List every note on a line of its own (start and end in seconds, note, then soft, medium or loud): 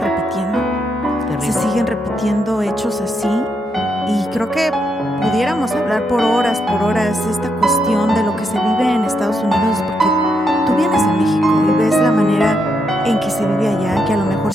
0.00 0.56 E2 medium
0.00 0.57 C#4 medium
0.00 0.54 E4 medium
0.00 0.04 F#4 medium
0.00 0.50 F#4 soft
0.00 0.03 C#5 soft
0.00 0.50 C#5 soft
0.00 0.04 A#5 soft
0.00 0.51 A#5 soft
0.54 1.02 D2 soft
0.54 1.03 B3 medium
1.03 1.55 D4 medium
1.03 1.51 F#4 soft
1.03 1.51 D5 soft
1.03 1.51 B5 soft
1.55 2.09 D2 soft
1.55 2.10 F#3 medium
1.55 2.07 F#4 soft
1.55 2.07 C5 soft
1.55 2.08 C6 soft
2.07 2.63 C#2 soft
2.07 2.66 A3 medium
2.66 3.49 G#3 soft
2.66 3.18 F4 soft
2.66 3.18 C#5 soft
2.66 3.19 G#5 soft
3.23 3.72 F4 soft
3.23 3.72 C#5 soft
3.23 3.76 F5 medium
3.23 3.72 G#5 soft
3.74 5.19 F#2 soft
3.74 4.73 F#5 medium
4.01 4.40 C#4 soft
4.26 4.64 A4 soft
4.50 4.89 C#5 soft
4.73 5.13 C#4 soft
4.73 5.22 G#5 medium
5.00 5.23 C#3 soft
5.22 6.63 F#2 soft
5.22 5.70 F#5 medium
5.48 5.86 B3 soft
5.71 6.10 G#4 soft
5.71 6.19 D5 medium
5.96 6.34 B4 soft
6.19 6.58 D4 soft
6.19 6.67 F#5 medium
6.43 6.67 B3 soft
6.67 8.07 F2 soft
6.67 7.62 G#5 medium
6.92 7.30 B3 soft
7.18 7.54 G#4 soft
7.40 7.77 B4 soft
7.63 8.01 C#4 soft
7.63 8.10 B5 medium
7.87 8.10 B3 soft
8.09 9.48 F#2 medium
8.09 8.57 A5 medium
8.34 8.72 A3 soft
8.56 8.95 F#4 soft
8.56 9.04 F#5 medium
8.82 9.19 A4 medium
9.06 9.43 C#4 soft
9.29 9.52 A3 soft
9.51 10.91 F#2 medium
9.51 9.99 A5 loud
9.78 10.14 F#3 soft
10.00 10.38 D#4 soft
10.00 10.47 B5 medium
10.24 10.62 F#4 soft
10.47 10.86 C#4 soft
10.47 10.95 A5 medium
10.71 10.95 F#3 medium
10.94 12.39 G#2 medium
10.94 11.43 G#5 medium
11.20 11.59 D#3 soft
11.43 11.84 D#4 soft
11.43 11.93 C6 medium
11.68 12.08 C4 soft
11.91 12.32 D#3 soft
11.91 12.42 D#5 medium
12.18 12.43 G#3 medium
12.41 13.94 A1 medium
12.41 12.91 E5 medium
12.66 13.07 C#3 soft
12.88 13.32 F#4 soft
12.88 13.96 F#5 medium
13.15 13.59 C#4 soft
13.42 13.86 C#3 soft
13.70 13.98 A2 soft
13.91 14.52 G#1 soft
13.97 14.52 A5 medium
14.26 14.52 C#3 soft